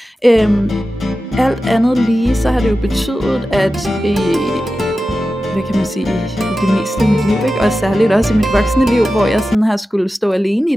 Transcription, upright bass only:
0.36 A1
1.31 C2
2.25 A1
3.20 C2
3.52 D2
3.83 E2
4.14 F1
5.09 F1
6.03 A#1
6.97 D2
7.29 A#1
7.60 A1
7.91 G1
8.22 A1
8.54 A#1
8.86 C2

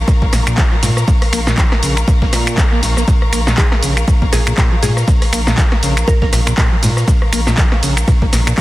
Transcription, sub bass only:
0.22 A#1
0.33 A#1
0.83 A#2
1.33 A#1
1.83 A#1
2.22 A#1
2.33 A#2
2.83 A#1
3.33 A#1
3.83 A#1
4.22 A#1
4.33 A#1
4.83 A#2
5.33 A#1
5.83 A#1
6.22 A#1
6.33 A#1
6.83 A#2
7.33 A#1
7.83 A#1
8.22 A#1
8.33 A#1

